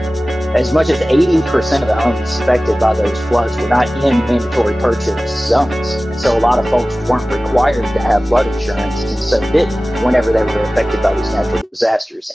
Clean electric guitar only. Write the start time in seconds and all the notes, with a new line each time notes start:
0.28 D4 F#4 C#5
0.92 D4 F#4 C#5
1.46 D4 F#4 C#5
1.99 D4 F#4 C#5
2.40 D4 F#4 C#5
3.05 D4 F#4 C#5
3.58 D4 F#4 C#5
4.11 D4 F#4 B4
4.52 D4 F#4 C#5
5.17 D4 F#4 C#5
5.71 D4 F#4 C#5
6.24 C#4 G4 A4
6.65 C#4 G4 A4
7.30 C#4 G4 A4
7.83 C#4 G4 A4
8.36 C#4 G4 A4
8.77 C#4 G4 A4
9.42 C#4 G4 A4
9.95 C#4 G4 A4
10.48 C#4 G4 A4
10.89 C#4 G4 A4
11.55 C#4 G4 A4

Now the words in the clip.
as much as 80% of the homes affected by those floods were not in mandatory purchase zones. And so a lot of folks weren't required to have flood insurance and so didn't whenever they were affected by these natural disasters.